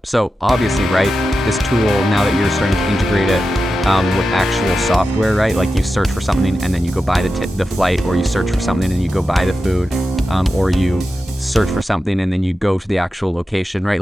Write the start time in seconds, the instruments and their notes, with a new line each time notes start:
0.48 fingered electric bass C2, clean electric guitar C3 G3 C4 D#4 G4 D5, kick, open hi-hat
0.77 overdriven electric guitar C3 G3, clean electric guitar C4 D#4 G4 D5, kick, open hi-hat
0.90 clean electric guitar C4 D#4 G4 D5
1.04 fingered electric bass C2, clean electric guitar C3 G3 C4 D#4 G4 D5, open hi-hat
1.31 fingered electric bass C2, overdriven electric guitar C3 G3, clean electric guitar C4 D#4 G4, kick, open hi-hat
1.36 clean electric guitar D5
1.47 clean electric guitar C4 D#4 G4 D5
1.59 fingered electric bass C2, overdriven electric guitar C3 G3 C4 D#4, kick, open hi-hat
1.87 overdriven electric guitar C3 G3, clean electric guitar C4 D#4, open hi-hat
1.91 clean electric guitar G4 D5
2.02 clean electric guitar C4 D#4 G4 D5
2.16 fingered electric bass C2, clean electric guitar C3 G3 C4 D#4 G4 D5, open hi-hat
2.30 clean electric guitar C4 D#4 G4 D5
2.43 fingered electric bass D#2, overdriven electric guitar C3 G3, clean electric guitar C4 D#4 G4, open hi-hat
2.47 clean electric guitar D5
2.58 clean electric guitar C4 D#4 G4 D5
2.71 fingered electric bass F1, overdriven electric guitar F2 C3 A3, clean electric guitar F3 G3 C4 F4, kick, open hi-hat
2.75 clean electric guitar A4
2.98 fingered electric bass F1, overdriven electric guitar F2 C3 F3 A3, clean electric guitar G3 C4 F4 A4, kick, open hi-hat
3.13 clean electric guitar C4 F4 A4
3.26 fingered electric bass F1, overdriven electric guitar F2 C3 A3, clean electric guitar F3 G3 C4 F4, open hi-hat
3.30 clean electric guitar A4
3.54 fingered electric bass A1, overdriven electric guitar F2 C3 F3 A3, clean electric guitar G3 C4 F4 A4, kick, open hi-hat
3.68 clean electric guitar C4 F4 A4
3.82 fingered electric bass A#1, clean electric guitar A#2 D3 F3 A#3 D4 A#4, kick, open hi-hat
4.09 fingered electric bass A#1, overdriven electric guitar A#2, clean electric guitar F3 A#3 D4 A#4, open hi-hat
4.23 clean electric guitar F3 A#3 D4 A#4
4.37 fingered electric bass A#1, clean electric guitar A#2 D3 F3 A#3 D4 A#4, open hi-hat
4.52 clean electric guitar F3 A#3 D4 A#4
4.66 fingered electric bass G1, overdriven electric guitar A#2, clean electric guitar F3 A#3 D4 A#4, open hi-hat
4.81 clean electric guitar F3 A#3 D4 A#4
4.94 fingered electric bass C2, clean electric guitar C3 G3 C4, kick, crash
5.22 fingered electric bass C2, clean electric guitar C3 G3, open hi-hat
5.50 fingered electric bass C2, clean electric guitar C3 G3 C4, open hi-hat
5.77 fingered electric bass C2, clean electric guitar C3 G3, kick, open hi-hat
6.04 fingered electric bass C2, clean electric guitar C3 G3, kick, open hi-hat
6.32 fingered electric bass C2, clean electric guitar C3 G3 C4, kick, open hi-hat
6.59 fingered electric bass C2, clean electric guitar C3 G3, open hi-hat
6.87 fingered electric bass C2, clean electric guitar C3 G3, open hi-hat
7.15 fingered electric bass F1, clean electric guitar F3 A3 C4, kick, open hi-hat
7.42 fingered electric bass F1, clean electric guitar F3 A3, open hi-hat
7.71 fingered electric bass F1, clean electric guitar F3 A3, open hi-hat
7.97 clean electric guitar F3 A3 C4, kick, open hi-hat
8.25 fingered electric bass A#1, clean electric guitar A#2 F3 A#3, kick, open hi-hat
8.53 clean electric guitar A#2 F3 A#3, kick, open hi-hat
8.81 fingered electric bass A#1, clean electric guitar A#2 F3, open hi-hat
9.08 fingered electric bass D2, clean electric guitar A#2 F3, open hi-hat
9.35 fingered electric bass C2, clean electric guitar C3 G3 C4, kick, open hi-hat
9.63 fingered electric bass C2, clean electric guitar C3 G3, open hi-hat
9.91 fingered electric bass C2, clean electric guitar C3 G3 C4, open hi-hat
10.18 fingered electric bass C2, clean electric guitar C3 G3, kick, open hi-hat
10.46 fingered electric bass C2, clean electric guitar C3 G3, kick, open hi-hat
10.72 fingered electric bass C2, clean electric guitar C3 G3 C4, kick, open hi-hat
10.99 fingered electric bass C2, clean electric guitar C3 G3, open hi-hat
11.27 fingered electric bass C2, clean electric guitar C3 G3, open hi-hat
11.55 fingered electric bass F1, clean electric guitar F3 A3 C4, kick, open hi-hat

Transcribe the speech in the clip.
So obviously, right, this tool now that you're starting to integrate it um, with actual software, right? Like you search for something and then you go buy the, t- the flight, or you search for something and you go buy the food, um, or you search for something and then you go to the actual location, right?